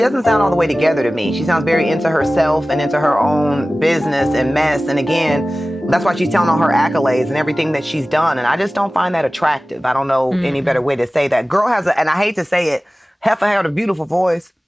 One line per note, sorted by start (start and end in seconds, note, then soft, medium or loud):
0.00 0.11 G#3 soft
0.00 0.11 B3 soft
0.00 0.11 F4 soft
0.00 0.12 G4 soft
0.00 0.22 G#4 medium
0.00 0.22 B4 soft
0.00 0.21 D5 soft
0.24 0.68 D2 medium
0.24 0.74 A4 medium
0.24 1.19 C5 medium
0.24 0.70 F5 loud
0.73 1.08 C4 soft
0.73 1.08 D4 soft
0.73 1.09 F4 soft
0.73 1.20 A4 medium
0.73 1.19 D5 medium
1.24 1.66 F2 medium
1.24 1.66 A3 medium
1.71 2.06 G3 soft
1.71 2.06 A3 soft
1.71 2.06 D#4 soft
1.71 2.06 F4 soft
1.71 2.18 A4 medium
1.71 2.18 C5 medium
1.71 2.22 F5 medium
2.20 2.63 D2 medium
2.20 3.15 C5 medium
2.20 2.71 G5 medium
2.69 3.05 C4 soft
2.69 3.05 D4 soft
2.69 3.05 F4 medium
2.69 3.00 F5 medium
3.03 3.99 B4 medium
3.03 3.99 D5 medium
3.03 3.65 G5 medium
3.20 3.63 G2 medium
3.20 3.63 B3 medium
3.69 4.04 G#3 soft
3.69 4.04 B3 soft
3.69 4.04 F4 soft
3.69 4.05 G4 soft
4.01 4.06 G#5 medium
4.19 4.65 D2 medium
4.19 5.08 C5 medium
4.19 4.68 G5 medium
4.72 5.09 C4 soft
4.72 5.09 D4 soft
4.72 5.10 F4 soft
5.07 6.15 C5 medium
5.07 6.14 D#5 medium
5.07 6.13 A5 medium
5.27 5.74 F2 medium
5.27 5.74 A3 medium
5.80 6.20 G3 soft
5.80 6.20 A3 soft
5.80 6.20 D#4 soft
5.80 6.20 F4 soft
6.24 9.97 A#2 medium
6.33 10.05 G#3 medium
6.38 10.14 C4 medium
6.38 10.07 A#5 medium
6.50 10.22 D4 medium
6.95 10.63 F4 soft
7.03 10.71 G#4 soft
7.11 10.79 C5 soft
7.20 10.89 F5 soft
7.30 10.99 G#5 soft
7.41 11.10 C6 soft
7.52 11.21 F6 soft
7.65 11.33 G#6 soft